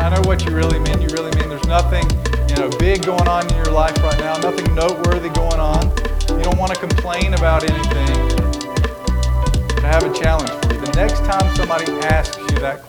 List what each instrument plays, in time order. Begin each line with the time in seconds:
Already playing: ambient pad C4 G4 E5 B5, analog synth pad B4
0.01 fm bass E2, cross-stick, swell
0.16 closed hi-hat
0.24 kick, closed hi-hat
0.39 closed hi-hat
0.47 cross-stick
0.63 synth stab C4 E4 G4 B4, closed hi-hat
0.70 fm bass G1, closed hi-hat
0.86 fm bass G1, cross-stick, closed hi-hat
0.93 fm bass B1, synth stab D4 F#4 A4 B4, ambient pad D4, violin section D5, analog synth pad D5, kick
1.09 closed hi-hat
1.16 ambient pad A4, closed hi-hat
1.32 kick, cross-stick, closed hi-hat
1.40 violin section D5, cross-stick
1.63 fm bass B1, violin section B4, ambient pad F#5, closed hi-hat
1.79 closed hi-hat
2.02 fm bass F#1, violin section B4, closed hi-hat
2.10 fm bass B1, kick, closed hi-hat
2.25 cross-stick, closed hi-hat
2.33 cross-stick
2.49 closed hi-hat
2.56 synth stab D4 F#4 G4 A4, closed hi-hat
2.72 violin section B4, closed hi-hat
2.80 fm bass E1, kick
2.95 closed hi-hat
3.02 ambient pad G4, violin section E5, closed hi-hat
3.18 kick, cross-stick, closed hi-hat
3.26 cross-stick
3.42 violin section D5, closed hi-hat
3.49 fm bass E1, ambient pad A5, closed hi-hat
3.65 violin section D5, closed hi-hat
3.88 closed hi-hat
3.96 violin section D5, kick, closed hi-hat
4.11 fm bass E1, closed hi-hat
4.19 cross-stick
4.35 closed hi-hat
4.42 synth stab D4 F#4 G4 A4, closed hi-hat
4.58 cross-stick, closed hi-hat
4.65 fm bass D1, violin section B4, kick
4.81 closed hi-hat
4.89 closed hi-hat
5.04 ambient pad E5, kick, cross-stick, closed hi-hat
5.12 violin section B4, cross-stick
5.35 fm bass D1, violin section A4, closed hi-hat
5.51 ambient pad B5, closed hi-hat
5.74 fm bass A1, violin section A4, closed hi-hat
5.82 fm bass D1, kick, closed hi-hat
5.97 cross-stick, closed hi-hat
6.05 cross-stick
6.21 closed hi-hat
6.28 synth stab D4 E4 G4 B4, closed hi-hat
6.44 violin section A4, closed hi-hat
6.52 fm bass C2, ambient pad C4, kick
6.67 closed hi-hat
6.75 violin section C5, closed hi-hat
6.90 kick, cross-stick, closed hi-hat
6.98 cross-stick
7.14 violin section B4, closed hi-hat
7.21 fm bass C2, closed hi-hat
7.37 violin section G4, closed hi-hat
7.60 closed hi-hat
7.68 fm bass C2, violin section E4, kick, closed hi-hat
7.84 fm bass C2, closed hi-hat
7.91 cross-stick
8.07 synth stab C4 E4 G4 B4, closed hi-hat
8.15 fm bass G1, closed hi-hat
8.30 cross-stick, closed hi-hat
8.37 fm bass B1, ambient pad D4, synth stab D4 F#4 A4 B4, analog synth pad D5, violin section D5, kick
8.53 closed hi-hat
8.60 ambient pad F#5, closed hi-hat
8.72 ambient pad A4
8.77 kick, cross-stick, closed hi-hat
8.84 violin section D5, cross-stick
9.07 fm bass B1, violin section B4, closed hi-hat
9.23 closed hi-hat
9.46 fm bass F#1, violin section B4, closed hi-hat
9.54 fm bass B1, kick, closed hi-hat
9.70 cross-stick, closed hi-hat
9.77 cross-stick
9.93 closed hi-hat
10.00 synth stab D4 F#4 G4 A4, closed hi-hat
10.16 violin section B4, closed hi-hat
10.24 fm bass E1, kick
10.39 closed hi-hat
10.45 ambient pad G4, violin section E5, closed hi-hat
10.63 kick, cross-stick, closed hi-hat
10.70 cross-stick
10.86 violin section D5, closed hi-hat
10.93 fm bass E1, ambient pad A5, closed hi-hat
11.09 violin section D5, closed hi-hat
11.32 closed hi-hat
11.40 violin section D5, kick, closed hi-hat
11.56 fm bass E1, closed hi-hat
11.63 cross-stick
11.79 closed hi-hat
11.86 synth stab D4 F#4 G4 A4, closed hi-hat
12.02 cross-stick, closed hi-hat
12.10 fm bass D1, violin section B4, kick
12.25 closed hi-hat
12.32 ambient pad E5, closed hi-hat
12.49 kick, cross-stick, closed hi-hat
12.56 violin section B4, cross-stick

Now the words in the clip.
I know what you really mean. You really mean there's nothing you know, big going on in your life right now, nothing noteworthy going on. You don't want to complain about anything. But I have a challenge for you. The next time somebody asks you that